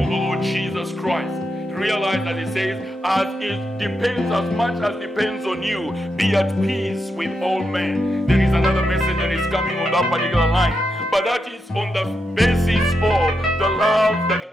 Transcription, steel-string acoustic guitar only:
\new Staff \with { instrumentName = "Steel-string acoustic guitar" } { \clef bass \time 3/4 \key c \major \tempo 4 = 87 << { <e g c' e'>8 g4 c'4 g'8 | c'8 a4 c'4. | <a c' f'>8 a4 c'4. | c'8 g4 c'8 d'8 b8 |
<e g c' e'>8 g2~ g8 | r8 a2~ a8 | <a c' f'>8 a2~ a8 | } \\ { c4 r2 | a,4 r4 a,8 g,8 | f,4 r4 e,8 f,8 | g,4 r4 g,4 |
c4 r4 c8 b,8 | a,4 r4 a,8 g,8 | f,4 r4 e,8 f,8 | } >> }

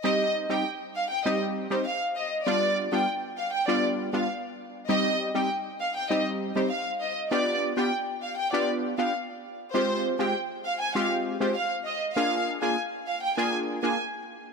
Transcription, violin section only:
\new Staff \with { instrumentName = "Violin section" } { \time 4/4 \key c \minor \tempo 4 = 99 ees''8 r16 g''16 r8 f''16 g''16 ees''16 r8 c''16 f''16 r16 ees''16 r16 | d''8 r16 g''16 r8 f''16 g''16 d''16 r8 f''16 r4 | ees''8 r16 g''16 r8 f''16 g''16 ees''16 r8 c''16 f''16 r16 ees''16 r16 | d''8 r16 g''16 r8 f''16 g''16 d''16 r8 f''16 r4 |
c''8 r16 g''16 r8 f''16 aes''16 f''16 r8 c''16 f''16 r16 ees''16 r16 | f''8 r16 aes''16 r8 f''16 g''16 aes''16 r8 aes''16 r4 | }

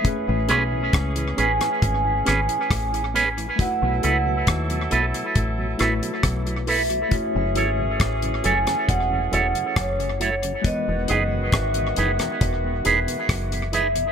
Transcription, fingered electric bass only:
\new Staff \with { instrumentName = "Fingered electric bass" } { \clef bass \time 4/4 \key e \major \tempo 4 = 68 r16 a,,16 b,,8 cis,8 a,,16 r16 gis,,8 gis,,16 r16 a,,4 | r16 b,,16 cis,8 dis,8 b,,16 r16 a,,8 a,,16 r16 b,,4 | r16 fis,,16 gis,,8 a,,8 fis,,16 r16 e,,8 e,,16 r16 fis,,4 | r16 e,,16 fis,,8 gis,,8 fis,,16 r16 e,,8 e,,16 r16 fis,,4 | }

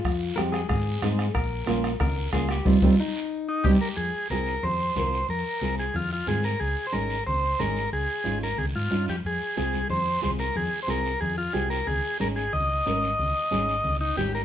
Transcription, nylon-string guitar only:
\new Staff \with { instrumentName = "Nylon-string guitar" } { \time 4/4 \key f \minor \tempo 4 = 182 r4 <aes c' g'>8 r4. <aes c' ees'>8 r8 | r4 <bes des' f'>8 r4. <bes des' f'>8 r8 | <g c' ees'>8 <g c' ees'>8 r2 <g c' ees'>8 r8 | r4 <c' f' aes'>8 r4. <c' f' bes'>8 r8 |
r4 <c' f' aes'>8 r4. <c' f' aes'>8 r8 | r4 <des' ees' aes'>8 r4. <des' ees' aes'>8 r8 | r4 <des' ees' f'>8 r4. <des' ees' f'>8 r8 | r4 <c' f' aes'>8 r4. <c' f' aes'>8 r8 |
r4 <c' f' aes'>8 r4. <c' f' g'>8 r8 | r4 <des' ees' aes'>8 r4. <des' ees' bes'>8 r8 | r4 <des' ees' aes'>8 r4. <des' ees' g'>8 r8 | }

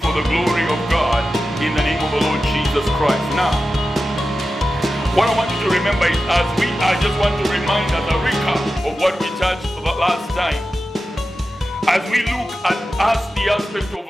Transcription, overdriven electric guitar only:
\new Staff \with { instrumentName = "Overdriven electric guitar" } { \time 4/4 \key des \mixolydian \tempo 4 = 137 <bes, f bes des' f'>8 <bes des' f'>8 <f bes des' f'>8 <bes des' f'>8 <bes, f bes des' f'>8 <bes des' f'>8 <f bes des' f'>8 <bes des' f'>8 | <des f aes ees' f'>8 <aes ees' f'>8 <f aes ees' f'>8 <aes ees' f'>8 <des f aes ees' f'>8 <aes ees' f'>8 <f aes ees' f'>8 <aes ees' f'>8 | <des f aes ees' f'>8 <aes ees' f'>8 <f aes ees' f'>8 <aes ees' f'>8 <des f aes ees' f'>8 <aes ees' f'>8 <f aes ees' f'>8 <bes des' f'>8 | <bes, f bes des' f'>8 <bes des' f'>8 <f bes des' f'>8 <bes des' f'>8 <bes, f bes des' f'>8 <bes des' f'>8 <f bes des' f'>8 <bes des' f'>8 |
<des ges aes des' ges'>8 <aes des' ges'>8 <ges aes des' ges'>8 <aes des' ges'>8 <des ges aes des' ges'>8 <aes des' ges'>8 <ges aes des' ges'>8 <aes des' ges'>8 | r1 | r1 | r1 | }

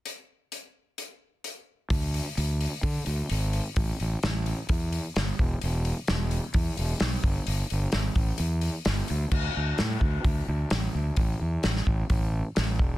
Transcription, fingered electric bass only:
\new Staff \with { instrumentName = "Fingered electric bass" } { \clef bass \time 4/4 \key d \dorian \tempo 4 = 129 r1 | d,4 d,4 d8 d,8 gis,,4 | a,,8 a,,8 a,,4 e,4 g,,8 e,,8 | e,,4 e,,4 e,8 e,,8 b,,8 g,,8 |
g,,8 g,,8 gis,,8 a,,8 e,4 g,,8 d,8 | d,8 d,8 a,8 d,8 d,8 d,8 a,,8 d,8 | a,,8 e,8 a,,8 a,,8 a,,4 a,,8 e,,8 | }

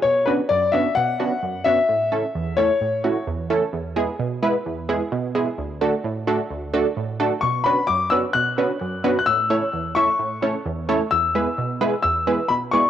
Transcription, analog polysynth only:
\new Staff \with { instrumentName = "Analog polysynth" } { \time 4/4 \key b \dorian \tempo 4 = 130 << { r8 <b cis' d' fis'>8 r8 <b cis' d' fis'>8 r8 <b cis' d' fis'>8 r8 <b cis' d' fis'>8 | r8 <a cis' e' a'>8 r8 <a cis' e' a'>8 r8 <a cis' e' fis'>8 r8 <a cis' e' a'>8 | r8 <gis b e' gis'>8 r8 <gis b e' b'>8 r8 <gis b e' gis'>8 r8 <gis b e' gis'>8 | r8 <a d' fis' a'>8 r8 <a d' fis' a'>8 r8 <a d' fis' a'>8 r8 <a d' fis' a'>8 |
r8 <b cis' d' fis' b'>8 r8 <b cis' d' fis' b'>8 r8 <b cis' d' fis' b'>8 r8 <b cis' d' fis' b'>8 | r8 <a cis' e' a' cis''>8 r8 <a cis' e' a' e''>8 r8 <a cis' e' a' cis''>8 r8 <a cis' e' a' cis''>8 | r8 <gis b e' gis' b'>8 r8 <gis b e' gis' b'>8 r8 <gis b e' gis' b'>8 r8 <gis b e' gis' d''>8 | } \\ { b,4 fis,4 b,4 fis,4 | a,4 e,4 a,4 e,4 | e,4 b,4 e,4 b,4 | d,4 a,4 d,4 a,4 |
b,4 fis,4 b,4 fis,4 | a,4 e,4 a,4 e,4 | e,4 b,4 e,4 b,4 | } >> }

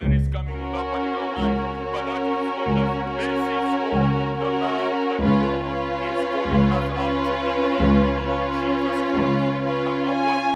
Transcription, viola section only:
\new Staff \with { instrumentName = "Viola section" } { \time 12/8 \key fis \major \tempo 4. = 46 r8 cis'4. cis'4. cis'4. cis'4 | cis'8 cis'4. cis'4. cis'4. cis'4 | }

